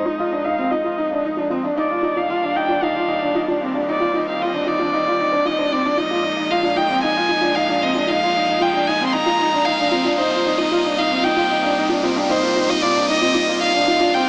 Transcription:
Already playing: F2 F3 G#3 D#4, riser
0.05 D#4 F4 D#5
0.19 F4
0.32 D4 F5
0.44 D#4 F5
0.59 C4
0.70 D#4 F4 D#5
0.84 F4
0.98 D#4 F5
1.11 D4 F5
1.25 D#4
1.37 D4 F4
1.50 C4 F4
1.63 D4 F5
1.77 D#2 D#3 G3 D4 D#4 D5 F5
1.90 F4
2.03 D#4 F4
2.17 D#4 F4 F5
2.29 F4 F5
2.42 D4 F5
2.56 D#4 G5
2.69 D4 F4
2.82 D#4 F4 F5
2.95 F4 F5
3.08 D#4 F5
3.22 D4
3.35 D#4 F4
3.48 D4 F4
3.61 C4 F5
3.74 D4 F5
3.87 C4 D#4 D5
4.00 F4
4.14 D#4 F4
4.27 D#4 F5
4.40 F4 D#5 F5
4.54 D4
4.66 D#4 F4 D5
4.79 D4 F4
4.93 D#4 F5
5.06 F4 F5
5.21 D#4
5.32 D4 C5
5.45 D#4 F4 D#5
5.59 D4 C5
5.71 C4 D#4 D5
5.86 D4
5.97 A#2 F3 G#3 D#4 F4 D#5
6.11 F4
6.24 D#4 F5
6.37 D#4 F5
6.51 F4 F5
6.63 D4 F4
6.76 D#4 F4 G5
6.90 C4 F5
7.03 D#4 F5 G#5
7.16 F4
7.29 D#4 F4
7.41 D4 F4
7.55 D#4 F5
7.68 D4 F5
7.82 C4 D#5
7.95 D4 F4
8.07 D#4 F4 F5
8.21 F4 F5
8.35 D#4 F5
8.49 D#4
8.60 F4 G5
8.74 D4 F4
8.87 D#4 F5 G#5
9.00 C4 F5
9.06 C6
9.12 D#4 A#5
9.26 F4
9.39 D#4 F4
9.52 D4 F5
9.65 D#4 F5
9.80 D4
9.91 C4 F4
10.04 D4 F4
10.17 C3 G3 A#3 D#4 C5 F5
10.31 F4 F5
10.46 D#4
10.58 D#4 F4 D#5
10.71 F4
10.85 D4 F5
10.97 D#4 F5
11.11 C4
11.23 D#4 F4 G5
11.37 F4
11.50 D#4 F5
11.63 D4 F5
11.78 D#4
11.89 D4 F4
12.03 C4 F4
12.16 D4 F5
12.29 D#4 C5 F5
12.43 F4
12.56 D#4 F4
12.69 D#4 F4 D#5
12.82 F4 D5 F5
12.95 D4 F5
13.09 D#4 D#5
13.22 C4 F4
13.34 D#4 F4, swell
13.48 F4 F5
13.60 D#4 F5
13.75 D4
13.88 D#4 F4
14.00 D4 F4
14.14 C4 F5 G5

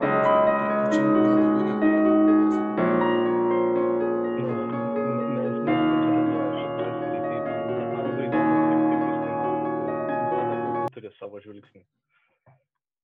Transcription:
Already playing: C#5
0.02 C#2 D#5
0.25 B5
0.47 D#5
0.70 C#5
0.91 D#4 D#5
1.15 F#4
1.37 G#4
1.59 F#4
1.81 D#4 D#5
2.05 F#4
2.27 G#4
2.52 F#4
2.77 A#1 C#5
3.01 A#5
3.26 C#5
3.50 C5
3.75 C#4 C#5
4.00 G#4
4.24 A#4
4.49 G#4
4.72 C#4 C#5
4.96 G#4
5.20 A#4
5.45 G#4
5.67 D#2 F5
5.90 C#5
5.97 A#2
6.11 F5
6.26 C#4
6.34 C#5
6.57 F5
6.79 F#4
7.02 C#5
7.24 D#5
7.45 C#4 F5
7.68 F#4
7.76 A#2
7.91 F5
8.05 C#4
8.11 C#5
8.32 D#2 G#5
8.55 C#5
8.62 A#2
8.78 G#5
8.93 C#4
9.01 C#5
9.22 G#5
9.44 F#4
9.65 C#5
9.88 D#5
10.08 C#4 G#5
10.32 F#4
10.38 A#2
10.52 G#5
10.66 C#4
10.74 C#5

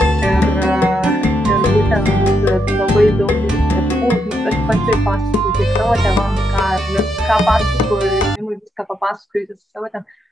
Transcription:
Already playing: A5
0.01 D2 D3 A3 C4 F#4, cowbell, high conga, claves
0.22 A1 D4, high conga
0.32 D2
0.41 D3 A3 C4 F#4, cowbell, high conga
0.62 A3 C4 F#4, cowbell, high conga
0.82 muted steel-string acoustic guitar stroke, cowbell, high conga, low conga, claves
1.03 A3 C4 D4 F#4, high conga, low conga
1.23 D2 D3 A3 C4 F#4, cowbell, high conga, claves
1.44 A1 F4, high conga
1.64 G1 D3 F3 A#3 D4 G4, cowbell, high conga
1.85 D2, high conga
1.96 G1
2.05 D3 F3 A#3 D4 G4, cowbell, high conga, claves
2.26 A#3 D4 G4 D5, cowbell, high conga
2.47 muted steel-string acoustic guitar stroke, cowbell, high conga
2.67 A#3 D4 G4, high conga, claves
2.88 G1 D3 F3 A#3 D4 G4, cowbell, high conga
3.08 A1, high conga
3.28 D2 D3 A3 C4 F#4, cowbell, high conga, claves
3.49 A1 D4, high conga
3.59 D2
3.70 D3 A3 C4 F#4, cowbell, high conga
3.90 A3 C4 F#4, cowbell, high conga
4.10 muted steel-string acoustic guitar stroke, cowbell, high conga, low conga, claves
4.31 A3 C4 D4 F#4, high conga
4.51 C2 D3 A3 C4 F#4, cowbell, high conga, claves
4.71 A1 F4, low conga
4.92 G1 D4, high bongo, high conga
5.14 high bongo, high conga
5.34 F4, high bongo, high conga
5.54 G1 C5 D5, high bongo, high conga
5.75 high bongo, high conga
5.85 G1
5.95 F1 F4 A#4, high conga
6.16 G1 A4, high bongo, low bongo, high conga
6.37 A#4 D5, high bongo, high conga
6.57 D2 D5, high bongo, high conga
6.77 F#4, high bongo, high conga
6.98 D5, high bongo, high conga
7.18 D2 A4 D#5, high conga
7.39 high bongo, high conga, low conga
7.49 D2
7.59 C2 D5, high bongo, high conga
7.80 A1 C5, high bongo, low bongo, high conga
8.01 G4 D5, high bongo
8.21 G1 D4 F5, high bongo, high conga

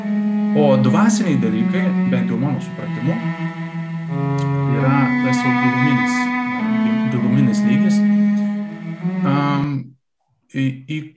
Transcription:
0.03 G#3
1.19 F#3
2.34 E3
4.12 C#3
4.80 B3
6.59 A3
7.15 G#3
8.67 E3
9.01 F#3
9.35 E3

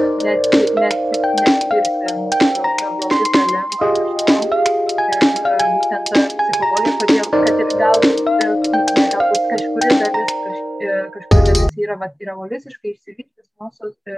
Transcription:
Already playing: D#4 A#4 C5 D5
0.20 closed hi-hat
0.44 closed hi-hat
0.53 snare
0.67 closed hi-hat
0.77 F5
0.91 finger snap, closed hi-hat
1.14 closed hi-hat
1.24 G5
1.38 G5, closed hi-hat
1.47 snare
1.61 finger snap, closed hi-hat
1.71 F5
1.85 closed hi-hat
2.08 closed hi-hat
2.32 G5, closed hi-hat
2.41 snare
2.55 closed hi-hat
2.64 A#5
2.78 finger snap, closed hi-hat
3.02 closed hi-hat
3.11 C6, snare
3.25 C6, closed hi-hat
3.34 C6, snare
3.49 C6, finger snap, closed hi-hat
3.72 closed hi-hat
3.81 F4 G4 G#4 D#5
3.95 closed hi-hat
4.19 closed hi-hat
4.28 snare
4.42 closed hi-hat
4.52 F5
4.66 finger snap, closed hi-hat
4.89 closed hi-hat
4.98 G#5
5.12 G#5, closed hi-hat
5.22 snare
5.36 finger snap, closed hi-hat
5.45 F5
5.60 G#5, closed hi-hat
5.83 closed hi-hat
6.06 closed hi-hat
6.16 snare
6.30 closed hi-hat
6.39 G#5
6.53 G#5, finger snap, closed hi-hat
6.62 A#5
6.77 A#5, closed hi-hat
6.86 snare
7.00 closed hi-hat
7.09 snare
7.24 finger snap, closed hi-hat
7.33 D#4 A#4 C5 D5
7.47 closed hi-hat
7.70 closed hi-hat
7.94 closed hi-hat
8.03 snare
8.18 closed hi-hat
8.27 F5
8.41 finger snap, closed hi-hat
8.64 closed hi-hat
8.74 G5
8.88 G5, closed hi-hat
8.97 snare
9.11 finger snap, closed hi-hat
9.20 F5
9.35 closed hi-hat
9.58 closed hi-hat
9.81 G5, closed hi-hat
9.91 snare
10.05 closed hi-hat
10.14 A#5
10.28 finger snap, closed hi-hat
11.31 F1 F4 G4 G#4 D#5, kick, tambourine, sub drop
11.46 closed hi-hat, tambourine
11.55 closed hi-hat, tambourine

